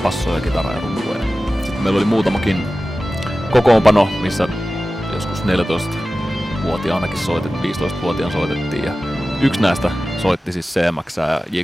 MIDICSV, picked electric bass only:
0, 0, Header, 1, 2, 480
1, 0, Start_track
1, 0, Tempo, 503778
1, 450, Time_signature, 4, 2, 24, 8
1, 9850, End_track
2, 0, Start_track
2, 0, Title_t, "Picked electric bass"
2, 0, Program_c, 0, 34
2, 0, Note_on_c, 0, 29, 89
2, 201, Note_off_c, 0, 29, 0
2, 201, Note_on_c, 0, 35, 83
2, 392, Note_off_c, 0, 35, 0
2, 443, Note_on_c, 0, 36, 87
2, 633, Note_off_c, 0, 36, 0
2, 796, Note_on_c, 0, 43, 73
2, 895, Note_off_c, 0, 43, 0
2, 925, Note_on_c, 0, 45, 74
2, 1488, Note_off_c, 0, 45, 0
2, 1639, Note_on_c, 0, 36, 89
2, 1830, Note_off_c, 0, 36, 0
2, 1879, Note_on_c, 0, 33, 77
2, 2100, Note_off_c, 0, 33, 0
2, 2120, Note_on_c, 0, 31, 67
2, 2340, Note_off_c, 0, 31, 0
2, 2362, Note_on_c, 0, 31, 96
2, 2552, Note_off_c, 0, 31, 0
2, 2606, Note_on_c, 0, 31, 72
2, 2701, Note_off_c, 0, 31, 0
2, 2836, Note_on_c, 0, 31, 89
2, 2935, Note_off_c, 0, 31, 0
2, 2961, Note_on_c, 0, 28, 75
2, 3327, Note_off_c, 0, 28, 0
2, 3327, Note_on_c, 0, 35, 75
2, 3421, Note_off_c, 0, 35, 0
2, 3557, Note_on_c, 0, 31, 94
2, 3749, Note_off_c, 0, 31, 0
2, 3920, Note_on_c, 0, 32, 70
2, 4204, Note_off_c, 0, 32, 0
2, 4276, Note_on_c, 0, 33, 106
2, 4467, Note_off_c, 0, 33, 0
2, 4512, Note_on_c, 0, 33, 72
2, 4611, Note_off_c, 0, 33, 0
2, 4751, Note_on_c, 0, 33, 84
2, 4851, Note_off_c, 0, 33, 0
2, 4878, Note_on_c, 0, 31, 80
2, 5235, Note_off_c, 0, 31, 0
2, 5235, Note_on_c, 0, 38, 78
2, 5333, Note_off_c, 0, 38, 0
2, 5490, Note_on_c, 0, 33, 91
2, 5676, Note_off_c, 0, 33, 0
2, 5840, Note_on_c, 0, 31, 79
2, 6123, Note_off_c, 0, 31, 0
2, 6202, Note_on_c, 0, 31, 96
2, 6391, Note_off_c, 0, 31, 0
2, 6441, Note_on_c, 0, 31, 68
2, 6536, Note_off_c, 0, 31, 0
2, 6683, Note_on_c, 0, 31, 85
2, 6778, Note_off_c, 0, 31, 0
2, 6813, Note_on_c, 0, 28, 78
2, 7162, Note_off_c, 0, 28, 0
2, 7162, Note_on_c, 0, 35, 86
2, 7257, Note_off_c, 0, 35, 0
2, 7403, Note_on_c, 0, 31, 89
2, 7591, Note_off_c, 0, 31, 0
2, 7761, Note_on_c, 0, 28, 80
2, 7856, Note_off_c, 0, 28, 0
2, 7875, Note_on_c, 0, 38, 87
2, 8254, Note_off_c, 0, 38, 0
2, 8358, Note_on_c, 0, 38, 73
2, 8455, Note_off_c, 0, 38, 0
2, 8597, Note_on_c, 0, 38, 86
2, 8694, Note_off_c, 0, 38, 0
2, 8719, Note_on_c, 0, 36, 75
2, 9079, Note_off_c, 0, 36, 0
2, 9079, Note_on_c, 0, 43, 79
2, 9175, Note_off_c, 0, 43, 0
2, 9314, Note_on_c, 0, 35, 84
2, 9535, Note_off_c, 0, 35, 0
2, 9543, Note_on_c, 0, 33, 81
2, 9769, Note_off_c, 0, 33, 0
2, 9789, Note_on_c, 0, 31, 83
2, 9850, Note_off_c, 0, 31, 0
2, 9850, End_track
0, 0, End_of_file